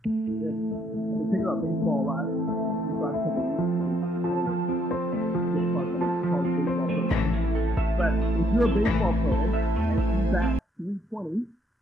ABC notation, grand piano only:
X:1
M:4/4
L:1/8
Q:1/4=136
K:Am
V:1 name="Grand piano"
A, A,2 A, A, A, E E | A, A,2 A, A, A, E E | F, F,2 F, F, F, C C | F, F,2 F, F, F, C C |
z8 | z8 |]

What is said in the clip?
if I've been thinking about baseball a lot these last couple of weeks because we kind of get Clark on a college baseball program. But if you're a baseball player and you bat 320,